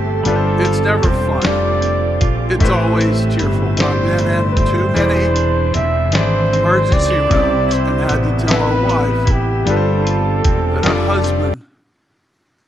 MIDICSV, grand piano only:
0, 0, Header, 1, 2, 480
1, 0, Start_track
1, 0, Tempo, 784314
1, 153, Time_signature, 6, 3, 24, 8
1, 7062, End_track
2, 0, Start_track
2, 0, Title_t, "Grand piano"
2, 0, Program_c, 0, 0
2, 0, Control_c, 0, 64, 127
2, 0, Note_on_c, 0, 57, 70
2, 0, Note_on_c, 0, 64, 63
2, 0, Note_on_c, 0, 67, 62
2, 0, Note_on_c, 0, 71, 62
2, 0, Note_on_c, 0, 72, 76
2, 152, Note_on_c, 0, 55, 73
2, 156, Note_on_c, 0, 62, 71
2, 162, Control_c, 0, 64, 0
2, 163, Note_off_c, 0, 57, 0
2, 163, Note_off_c, 0, 71, 0
2, 164, Note_off_c, 0, 67, 0
2, 164, Note_on_c, 0, 65, 69
2, 165, Note_off_c, 0, 72, 0
2, 166, Note_off_c, 0, 64, 0
2, 169, Note_on_c, 0, 69, 67
2, 179, Note_on_c, 0, 71, 70
2, 206, Note_off_c, 0, 71, 0
2, 217, Note_on_c, 0, 72, 83
2, 280, Control_c, 0, 64, 127
2, 695, Note_off_c, 0, 55, 0
2, 697, Note_off_c, 0, 62, 0
2, 701, Note_off_c, 0, 65, 0
2, 704, Note_off_c, 0, 69, 0
2, 728, Note_off_c, 0, 72, 0
2, 872, Note_on_c, 0, 55, 67
2, 881, Note_on_c, 0, 62, 61
2, 888, Note_on_c, 0, 65, 58
2, 893, Note_on_c, 0, 69, 62
2, 899, Note_on_c, 0, 72, 75
2, 1415, Note_off_c, 0, 55, 0
2, 1420, Note_off_c, 0, 62, 0
2, 1423, Note_off_c, 0, 65, 0
2, 1426, Note_off_c, 0, 69, 0
2, 1429, Note_off_c, 0, 72, 0
2, 1591, Note_on_c, 0, 57, 95
2, 1597, Note_on_c, 0, 64, 81
2, 1600, Control_c, 0, 64, 0
2, 1605, Note_on_c, 0, 67, 79
2, 1611, Note_on_c, 0, 71, 78
2, 1619, Note_on_c, 0, 72, 100
2, 1701, Control_c, 0, 64, 127
2, 2134, Note_off_c, 0, 57, 0
2, 2138, Note_off_c, 0, 64, 0
2, 2142, Note_off_c, 0, 67, 0
2, 2145, Note_off_c, 0, 71, 0
2, 2149, Note_off_c, 0, 72, 0
2, 2307, Note_on_c, 0, 57, 68
2, 2311, Note_on_c, 0, 64, 61
2, 2319, Note_on_c, 0, 67, 64
2, 2327, Note_on_c, 0, 72, 64
2, 2334, Note_on_c, 0, 74, 74
2, 2853, Note_off_c, 0, 57, 0
2, 2855, Note_off_c, 0, 64, 0
2, 2859, Note_off_c, 0, 67, 0
2, 2863, Note_off_c, 0, 72, 0
2, 2866, Note_off_c, 0, 74, 0
2, 3024, Note_on_c, 0, 52, 75
2, 3031, Note_on_c, 0, 64, 72
2, 3037, Note_on_c, 0, 68, 71
2, 3042, Control_c, 0, 64, 0
2, 3044, Note_on_c, 0, 72, 71
2, 3051, Note_on_c, 0, 74, 85
2, 3155, Control_c, 0, 64, 127
2, 3571, Note_off_c, 0, 52, 0
2, 3575, Note_off_c, 0, 64, 0
2, 3578, Note_off_c, 0, 68, 0
2, 3581, Note_off_c, 0, 72, 0
2, 3585, Note_off_c, 0, 74, 0
2, 3749, Note_on_c, 0, 52, 68
2, 3757, Note_on_c, 0, 64, 62
2, 3766, Note_on_c, 0, 68, 64
2, 3772, Note_on_c, 0, 72, 58
2, 3780, Note_on_c, 0, 74, 77
2, 4294, Note_off_c, 0, 52, 0
2, 4298, Note_off_c, 0, 64, 0
2, 4302, Note_off_c, 0, 68, 0
2, 4305, Note_off_c, 0, 72, 0
2, 4309, Note_off_c, 0, 74, 0
2, 4468, Note_on_c, 0, 48, 78
2, 4474, Note_on_c, 0, 60, 70
2, 4482, Control_c, 0, 64, 0
2, 4482, Note_on_c, 0, 64, 69
2, 4486, Note_on_c, 0, 72, 68
2, 4496, Note_on_c, 0, 74, 86
2, 4601, Control_c, 0, 64, 127
2, 5013, Note_off_c, 0, 48, 0
2, 5016, Note_off_c, 0, 60, 0
2, 5020, Note_off_c, 0, 64, 0
2, 5022, Note_off_c, 0, 72, 0
2, 5027, Note_off_c, 0, 74, 0
2, 5190, Note_on_c, 0, 48, 70
2, 5197, Note_on_c, 0, 59, 65
2, 5203, Note_on_c, 0, 64, 60
2, 5211, Note_on_c, 0, 71, 65
2, 5218, Note_on_c, 0, 76, 81
2, 5734, Note_off_c, 0, 48, 0
2, 5738, Note_off_c, 0, 59, 0
2, 5741, Note_off_c, 0, 64, 0
2, 5744, Note_off_c, 0, 71, 0
2, 5748, Note_off_c, 0, 76, 0
2, 5907, Note_on_c, 0, 55, 77
2, 5911, Note_on_c, 0, 62, 68
2, 5919, Note_on_c, 0, 65, 70
2, 5921, Control_c, 0, 64, 0
2, 5926, Note_on_c, 0, 69, 70
2, 5932, Note_on_c, 0, 71, 73
2, 5962, Note_off_c, 0, 71, 0
2, 5975, Note_on_c, 0, 72, 86
2, 6017, Control_c, 0, 64, 127
2, 6452, Note_off_c, 0, 55, 0
2, 6455, Note_off_c, 0, 62, 0
2, 6458, Note_off_c, 0, 65, 0
2, 6462, Note_off_c, 0, 69, 0
2, 6487, Note_off_c, 0, 72, 0
2, 6626, Note_on_c, 0, 55, 81
2, 6634, Note_on_c, 0, 62, 77
2, 6639, Note_on_c, 0, 65, 72
2, 6648, Note_on_c, 0, 69, 72
2, 6655, Note_on_c, 0, 74, 84
2, 7062, Note_off_c, 0, 55, 0
2, 7062, Note_off_c, 0, 62, 0
2, 7062, Note_off_c, 0, 65, 0
2, 7062, Note_off_c, 0, 69, 0
2, 7062, Note_off_c, 0, 74, 0
2, 7062, End_track
0, 0, End_of_file